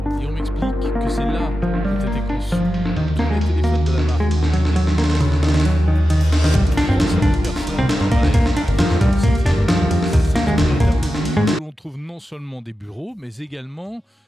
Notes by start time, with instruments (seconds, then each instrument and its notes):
Already playing: analog synth bass G1, analog synth pad G3 F4 A#4
0.05 picked electric bass D4, ride
0.17 ride
0.28 ride
0.40 snare
0.50 ride
0.62 picked electric bass C4
0.73 ride
0.85 snare
0.95 picked electric bass A#3, ride
1.07 snare
1.17 picked electric bass A#3, ride
1.29 snare
1.40 picked electric bass D4, ride
1.51 ride
1.62 picked electric bass F3, ride
1.74 snare
1.84 picked electric bass G3, ride
1.96 ride
2.07 picked electric bass A#3, ride
2.29 picked electric bass D4, ride
2.52 picked electric bass F3, ride
2.74 ride
2.85 snare
2.96 analog synth bass D#2, analog synth pad D#3 C#4 F#4, picked electric bass D#3, ride
3.08 ride
3.19 picked electric bass A#3, snare, ride
3.31 picked electric bass G#3
3.41 ride
3.64 picked electric bass A#3, ride
3.75 ride
3.86 ride
3.98 snare
4.09 ride
4.20 picked electric bass G#3
4.31 ride
4.43 snare
4.53 picked electric bass F#3, ride
4.65 snare
4.76 picked electric bass F#3, ride
4.87 snare
4.98 picked electric bass A#3, snare, ride
5.04 snare, ride
5.10 snare, ride
5.15 snare, ride
5.20 picked electric bass C#3, ride
5.32 snare
5.43 picked electric bass D#3, snare, ride
5.48 snare, ride
5.54 snare, ride
5.60 snare, ride
5.65 picked electric bass F#3, ride, reverse cymbal
5.88 picked electric bass D#3
6.10 picked electric bass D#3, ride
6.32 snare, ride
6.44 picked electric bass D#3, snare, ride
6.54 analog synth bass G1, analog synth pad G3 F4 A#4, picked electric bass G3, kick, ride, sub drop
6.67 ride
6.77 picked electric bass D4, snare, ride
6.89 analog synth bass G1, picked electric bass C4
7.00 analog synth bass G2, snare, ride
7.11 analog synth bass F2
7.22 analog synth bass G2, picked electric bass D4, kick, ride
7.34 ride
7.45 ride
7.56 snare
7.67 ride
7.78 analog synth bass C2, picked electric bass C4
7.89 snare, ride
8.01 analog synth bass G2, snare
8.12 picked electric bass A#3, kick, ride
8.23 analog synth bass D2, snare
8.34 picked electric bass A#3, analog synth pad G4, kick, ride
8.46 snare
8.57 picked electric bass D4, ride
8.68 analog synth bass G1, ride
8.79 analog synth bass G2, picked electric bass F3, snare, ride
8.90 analog synth bass F2, snare
9.01 analog synth bass G2, picked electric bass G3, kick, ride
9.13 ride
9.23 picked electric bass A#3, kick, ride
9.35 ride
9.46 analog synth bass F1, picked electric bass D4, snare, ride
9.58 analog synth bass G1
9.68 analog synth bass G2, picked electric bass F3, snare, ride
9.80 analog synth bass D2
9.91 analog synth bass F2, ride
10.03 snare
10.13 analog synth bass D#2, picked electric bass D#3, analog synth pad D#3 C#4 F#4, kick, ride
10.25 ride
10.35 picked electric bass A#3, snare, ride
10.47 analog synth bass D#2, picked electric bass G#3
10.58 analog synth bass D#1, snare, ride
10.69 analog synth bass C#2
10.80 analog synth bass D#1, picked electric bass A#3, kick, ride
10.92 ride
11.03 ride
11.14 snare
11.25 ride
11.37 analog synth bass G#2, picked electric bass G#3
11.47 snare, ride